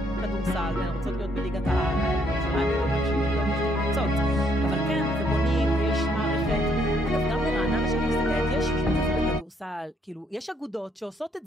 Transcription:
Already playing: sub bass F#1, cello section G#2, ambient pad F#3 C#4 A#4 C#5, violin section C#5, felt piano D#6
0.17 viola section C#4 A#4, synth pluck F#4
0.46 cello section F#2, synth pluck F#3, viola section F#3 C#4
0.68 cello section A#2
0.76 viola section C#4 A#4, synth pluck F#4, felt piano E6
0.88 cello section B2
1.05 cello section A#2, viola section A#3 F#4, synth pluck C#4
1.36 synth pluck C#4, viola section C#4 A#4
1.65 double bass section C#2, sub bass C#2, synth pluck C#3, french horn section E3 G#3, ambient pad E3 C#4 G#4 C#5, viola section C#4, cello section F#4, violin section E5 G#5, taiko, impact
1.96 synth pluck G#3, viola section C#4, violin section E5 G#5
2.25 double bass section C#2, viola section C#4, cello section E4, violin section E5 G#5
2.48 cello section G#4
2.53 synth pluck C#4, viola section C#4, felt piano G#4 A#5, violin section E5 G#5
2.68 cello section A#4
2.86 double bass section C#2, synth pluck C#3, viola section C#4, cello section G#4, violin section E5 G#5
3.16 synth pluck C#4, viola section C#4, violin section E5 G#5
3.46 double bass section C#2, synth pluck G#3, viola section C#4, violin section E5 G#5
3.75 synth pluck G#3, viola section C#4, violin section E5 G#5, felt piano B5
4.06 double bass section C#2, synth pluck C#3, cello section C#4, viola section C#4, violin section E5 G#5
4.37 synth pluck G#3, viola section C#4, violin section E5 G#5
4.67 double bass section C#2, viola section C#4, cello section D#4, violin section E5 G#5
4.96 synth pluck C#4, viola section C#4, violin section E5 G#5
5.25 double bass section C#2, synth pluck C#3, viola section C#4, cello section E4, violin section E5 G#5, felt piano A#5
5.56 viola section C#4, synth pluck C#4, violin section E5 G#5
5.86 double bass section C#2, synth pluck G#3, viola section C#4, violin section E5 G#5
6.16 synth pluck G#3, viola section C#4, violin section E5 G#5
6.46 sub bass D#1, double bass section D#2, synth pluck D#3, ambient pad D#3 A#3 F#4 F#5, french horn section F#3 D#4, viola section A#3, cello section G#4, violin section D#5 F#5, taiko
6.75 synth pluck A#3, viola section A#3, violin section D#5 F#5
7.06 double bass section D#2, viola section A#3, cello section F#4, violin section D#5 F#5
7.27 cello section A#4
7.37 viola section A#3, synth pluck D#4, violin section D#5 F#5
7.47 cello section B4
7.66 double bass section D#2, synth pluck D#3, viola section A#3, cello section A#4, violin section D#5 F#5
7.96 viola section A#3, synth pluck D#4, violin section D#5 F#5
8.26 double bass section D#2, synth pluck A#3, viola section A#3, violin section D#5 F#5, felt piano F#5 F#6
8.57 synth pluck A#3, viola section A#3, violin section D#5 F#5
8.86 double bass section D#2, synth pluck D#3, viola section A#3, cello section D#4, violin section D#5 F#5, taiko
9.17 synth pluck A#3, viola section A#3, violin section D#5 F#5

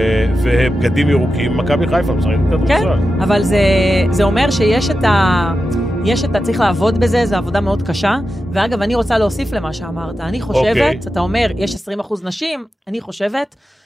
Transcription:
Already playing: synth drone A#1 F2, ambient pad A#2 D#3 G#3 C#4 F4
2.15 ambient pad A#3
7.73 synth drone A#1 F2

